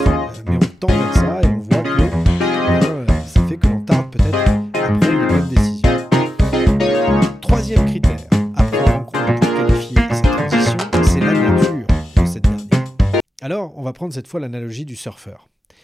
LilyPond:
<<
  \new Staff \with { instrumentName = "Analog polysynth" } { \time 4/4 \key f \minor \tempo 4 = 109 <des' f' aes' ees''>16 r4 r16 <des' f' aes' ees''>8. r4 <des' f' aes' ees''>16 r8 | r16 <c' f' g' aes' ees''>8. r2 r8. <c' f' g' aes' ees''>16 | r8 <c' ees' f' aes' ees''>16 r16 <c' ees' f' aes' c''>8 r4 <c' ees' f' aes' ees''>16 r16 <c' ees' f' aes' bes'>16 r16 <aes' ees''>16 <c' ees' f' aes' ees''>16 | r16 <bes ees' f' aes' des''>8. r2 r8. <bes ees' f' aes' des''>16 |
r8 <bes d' f' aes' c''>16 r16 <bes d' f' aes' bes'>8 r4 <bes d' f' aes' c''>16 r16 <bes d' f' aes' c''>16 r16 <aes' bes'>16 <bes d' f' aes' c''>16 | r16 <aes ees' f' g' c''>8. r2 r8. <aes ees' f' g' bes'>16 | }
  \new Staff \with { instrumentName = "Cello" } { \clef bass \time 4/4 \key f \minor ees,8. f,8 r16 aes,8 f,8 aes,8 bes,16 r16 ees,16 e,16 | f,8 r16 f,16 r8 ees,8 f,8 aes,8 c8 g,8 | aes,8 r16 aes,16 r8 f,8 aes,8 bes,8 c8 c,8 | des,8 r16 des,16 r8 c,8 des,8 ees,8 aes,8 a,8 |
bes,8 r16 bes,16 r8 bes,8 bes16 bes,16 r16 d16 bes16 bes,16 r16 e,16 | f,8 r16 f,16 r8 ees,8 f,8 aes,8 c8 g,8 | }
  \new DrumStaff \with { instrumentName = "Drums" } \drummode { \time 4/4 <hh bd>8 hh8 <hh sn>8 <hho bd>8 <hh bd>8 <hh bd>8 <hh sn>8 <hho bd>8 | <cymc bd>8 hh8 <hh sn>8 <hho bd>8 <hh bd>8 <hh bd>8 <hh sn>8 <hho bd>8 | <hh bd>8 hh8 <hh sn>8 hho8 <hh bd>8 <hh bd>16 hh16 <hh sn>16 hh16 <hho bd>8 | <hh bd>8 hh8 <hh sn>8 <hho bd>8 <hh bd>8 <hh bd>16 hh16 <hh sn>8 <hho bd>8 |
<hh bd>8 hh8 <hh sn>8 <hho bd>8 <hh bd>8 <hh bd>16 hh16 hc16 hc16 hc16 hc16 | <hh bd>8 hh8 <hh sn>8 <hho bd>8 <hh bd>8 <hh bd>16 hh16 <hh sn>16 hh16 <hho bd>8 | }
>>